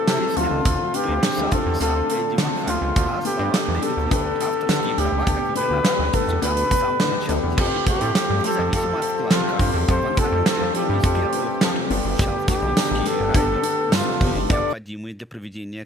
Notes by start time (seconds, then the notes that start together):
Already playing: C3 E3 A3 C4 E4 G4 A4 B4
0.07 C3 C4 E4 G4 A4, snare, closed hi-hat
0.36 D2 D3 C4 D4 E4 F4 A4, closed hi-hat
0.43 F4
0.51 C#2
0.65 D2, kick, closed hi-hat
0.94 C4 D4 F4 G4 B4, closed hi-hat
1.09 D2
1.23 C4 D4 F4 A4, snare, closed hi-hat
1.37 D2
1.51 C4 D4 F4 A4, kick, closed hi-hat
1.66 E2
1.80 D2 C4 D4 F4 A4, closed hi-hat
2.09 C4 D4 F4 A4, closed hi-hat
2.38 D3 C4 D4 F4 A4, snare, closed hi-hat
2.67 D2 D3 B3 D4 F4 G4 A4, closed hi-hat
2.82 C#2
2.96 D2, kick, closed hi-hat
3.24 B3 D4 G4 A4, closed hi-hat
3.39 G2
3.53 B3 D4 G4 A4, snare, closed hi-hat
3.68 E2
3.82 B3 D4 G4 A4, closed hi-hat
3.97 D2
4.11 D2 B3 D4 G4 A4 B4, kick, closed hi-hat
4.40 B3 D4 G4 A4, closed hi-hat
4.69 D3 B3 D4 G4 A4, snare, closed hi-hat
4.97 D2 D3 B3 D4 G4 A4, closed hi-hat
5.12 C#2
5.26 D2 B3 D4 G4 A4, kick, closed hi-hat
5.55 B3 D4 G4 A4 B4, closed hi-hat
5.70 D2
5.84 B3 D4 G4 B4, snare, closed hi-hat
5.99 D2
6.13 B3 D4 G4 A4 B4, kick, closed hi-hat
6.28 E2
6.42 D2 B3 D4 G4 B4, closed hi-hat
6.57 closed hi-hat
6.71 B3 D4 G4 B4, kick, closed hi-hat
6.99 D3 B3 D4 G4 B4, snare, closed hi-hat
7.29 D2 B3 D4 G4 A4, closed hi-hat
7.43 E2
7.57 F2 F3 A3 C4 F4 G4 A4, kick, crash
7.86 C4 F4 G4 C5, kick, closed hi-hat
8.01 A2, closed hi-hat
8.15 C4 F4 G4 A4, snare, closed hi-hat
8.30 G2
8.44 C4 F4 G4 A4 C5, closed hi-hat
8.59 F2
8.73 F2 C4 F4 G4 A4, kick, closed hi-hat
9.02 C4 F4 G4 C5, closed hi-hat
9.30 F3 C4 F4 G4 A4, snare, closed hi-hat
9.59 G2 C4 F4 G4 C5, kick, open hi-hat
9.74 E2
9.88 F2 C4 D4 F4 G4 A4 C5, kick, closed hi-hat
10.17 C4 F4 G4 A4, kick, closed hi-hat
10.32 F2
10.46 C4 F4 G4 A4 C5, snare, closed hi-hat
10.61 F2
10.75 C4 F4 G4 A4, closed hi-hat
10.89 G2
11.03 F2 C4 F4 G4 A4, kick, closed hi-hat
11.32 C4 F4 G4 B4, closed hi-hat
11.61 F3 C4 F4 G4 A4, snare, closed hi-hat
11.90 G1 G2 D3 B3 D4 G4 A4, open hi-hat
12.05 F#1
12.19 G1 G4, kick, closed hi-hat, tambourine
12.47 B3 D4 G4 A4, kick, closed hi-hat, tambourine
12.63 B1
12.76 B3 D4 G4 A4, snare, closed hi-hat, tambourine
12.91 A1
13.05 B3 D4 G4 A4 B4, closed hi-hat, tambourine
13.20 G1
13.34 G1 B3 D4 G4 A4, kick, closed hi-hat
13.63 B3 D4 G4 A4, closed hi-hat, tambourine
13.92 G2 B3 D4 F4 G4 A4, snare, closed hi-hat, tambourine
14.21 G1 G2 B3 D4 G4 A4, kick, open hi-hat
14.35 F#1
14.49 G1 B3 D4 G4 A4 D5, kick, closed hi-hat, tambourine